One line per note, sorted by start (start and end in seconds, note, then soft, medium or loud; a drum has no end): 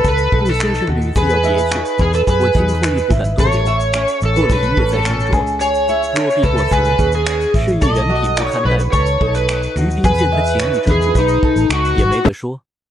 0.00 0.32 D#4 medium
0.00 0.87 F#4 soft
0.00 0.17 B4 medium
0.00 2.00 B4 medium
0.04 0.27 C#2 medium
0.04 1.16 A4 medium
0.04 0.49 B4 medium
0.04 kick medium
0.04 shaker medium
0.18 shaker soft
0.32 0.78 B1 medium
0.32 0.60 D#4 medium
0.32 0.46 A4 medium
0.32 kick medium
0.46 0.87 A4 medium
0.46 shaker soft
0.60 1.43 D#4 medium
0.60 finger snap loud
0.60 shaker medium
0.74 shaker soft
0.87 1.11 D#2 medium
0.87 1.15 F#4 soft
0.87 finger snap soft
1.02 shaker soft
1.16 1.82 E2 medium
1.16 2.26 G#4 medium
1.16 2.03 B4 medium
1.16 kick medium
1.16 shaker medium
1.30 shaker soft
1.43 1.71 E4 soft
1.43 1.57 D#5 medium
1.43 shaker soft
1.58 shaker soft
1.71 2.54 D#4 medium
1.71 1.85 C#5 medium
1.71 finger snap medium
1.71 shaker medium
1.85 shaker medium
1.98 2.22 E2 medium
1.98 2.13 G#4 medium
1.98 3.44 B4 medium
1.98 kick medium
1.98 shaker soft
2.13 2.20 A4 medium
2.13 2.40 B4 medium
2.13 shaker soft
2.27 2.50 F#2 medium
2.27 3.10 G#4 medium
2.27 3.08 B4 medium
2.27 kick medium
2.27 shaker medium
2.41 shaker soft
2.55 3.01 E2 medium
2.55 2.82 D#4 medium
2.55 2.68 G#4 medium
2.55 kick medium
2.69 shaker soft
2.83 3.44 D#4 medium
2.83 finger snap medium
2.83 shaker medium
2.97 shaker soft
3.10 3.33 G#1 medium
3.10 3.67 E4 soft
3.10 finger snap soft
3.10 kick medium
3.10 shaker soft
3.24 shaker soft
3.38 4.04 A1 medium
3.38 4.49 A4 medium
3.38 4.18 C#5 medium
3.38 kick medium
3.38 shaker medium
3.52 shaker soft
3.66 3.94 E4 medium
3.66 3.80 E5 medium
3.66 shaker soft
3.80 shaker medium
3.93 4.78 C#4 medium
3.93 4.07 C#5 medium
3.93 finger snap medium
3.93 shaker medium
4.08 shaker soft
4.21 4.45 A1 medium
4.21 6.43 C#5 medium
4.21 shaker soft
4.25 4.52 A4 medium
4.36 4.62 B4 medium
4.36 shaker soft
4.50 4.72 B1 medium
4.50 5.32 A4 medium
4.50 4.89 B4 medium
4.50 kick medium
4.50 shaker medium
4.63 shaker soft
4.77 5.32 A1 medium
4.77 5.05 C#4 medium
4.77 4.90 A4 medium
4.77 kick medium
4.91 5.31 A4 medium
4.91 shaker soft
5.05 6.16 C#4 medium
5.05 finger snap loud
5.05 shaker medium
5.20 shaker soft
5.32 6.12 C#2 medium
5.32 5.60 G#4 medium
5.32 finger snap soft
5.32 kick medium
5.32 shaker soft
5.47 shaker soft
5.60 6.70 G#4 medium
5.60 6.46 C#5 loud
5.60 shaker medium
5.75 shaker soft
5.88 7.54 E4 medium
5.88 6.01 E5 medium
5.88 shaker soft
6.03 shaker soft
6.16 6.97 C#4 medium
6.16 6.29 C#5 medium
6.16 finger snap loud
6.16 shaker medium
6.30 shaker soft
6.43 6.66 C#2 medium
6.43 6.72 A4 medium
6.43 8.66 B4 medium
6.43 kick medium
6.43 shaker soft
6.58 6.84 B4 medium
6.58 shaker soft
6.71 6.94 C#2 medium
6.71 7.81 G#4 medium
6.71 7.11 B4 loud
6.71 kick medium
6.71 shaker medium
6.85 shaker soft
6.98 7.45 D#2 medium
6.98 7.25 C#4 medium
6.98 7.12 G#4 medium
6.98 kick medium
6.98 shaker soft
7.12 7.53 G#4 medium
7.12 shaker soft
7.26 7.88 C#4 medium
7.26 finger snap loud
7.26 shaker medium
7.41 shaker soft
7.54 7.77 A1 medium
7.54 7.88 E4 soft
7.54 kick medium
7.54 shaker soft
7.68 shaker soft
7.81 8.48 B1 medium
7.81 8.93 A4 medium
7.81 8.45 D#5 medium
7.81 kick medium
7.81 shaker medium
7.95 shaker soft
8.10 9.76 F#4 medium
8.10 8.23 D#5 medium
8.24 shaker medium
8.37 9.21 D#4 medium
8.37 8.51 C#5 medium
8.37 finger snap loud
8.37 shaker medium
8.45 8.68 C#5 medium
8.51 shaker soft
8.65 8.88 B1 medium
8.65 8.73 B4 medium
8.65 10.87 B4 medium
8.79 9.06 B4 medium
8.79 shaker soft
8.92 9.16 C#2 medium
8.92 10.04 A4 medium
8.92 9.36 C#5 medium
8.92 kick medium
8.92 shaker medium
9.06 shaker soft
9.21 9.66 B1 medium
9.21 9.49 D#4 medium
9.21 9.34 A4 medium
9.21 kick medium
9.35 9.73 B4 medium
9.35 shaker soft
9.49 10.35 D#4 medium
9.49 finger snap loud
9.49 shaker medium
9.63 shaker soft
9.76 9.99 D#2 medium
9.76 10.10 F#4 medium
9.76 finger snap soft
9.76 shaker soft
9.90 shaker soft
10.04 10.70 E2 medium
10.04 10.87 G#4 medium
10.04 10.90 B4 loud
10.04 kick loud
10.04 shaker medium
10.18 shaker soft
10.32 11.21 E4 medium
10.32 10.45 D#5 medium
10.46 shaker soft
10.59 11.21 D#4 medium
10.59 10.73 C#5 medium
10.59 finger snap medium
10.59 shaker medium
10.74 shaker soft
10.87 11.10 E2 medium
10.87 11.17 G#4 medium
10.87 11.14 B4 medium
10.87 kick medium
10.87 shaker soft
11.01 11.28 B4 medium
11.01 shaker soft
11.15 11.38 B1 medium
11.15 11.68 D#4 medium
11.15 12.29 B4 medium
11.15 kick medium
11.15 shaker medium
11.28 shaker soft
11.43 11.69 D#4 medium
11.43 11.56 A4 medium
11.43 kick medium
11.56 11.68 A1 medium
11.56 shaker soft
11.69 11.93 C#2 medium
11.69 12.29 D#4 medium
11.69 12.29 F#4 medium
11.69 finger snap loud
11.69 shaker medium
11.85 shaker soft
11.98 12.10 G#1 medium
11.98 12.29 F#4 medium
11.98 kick medium
11.98 shaker soft
12.12 shaker soft
12.25 12.29 A3 medium
12.25 12.29 C#4 medium
12.25 12.29 A4 medium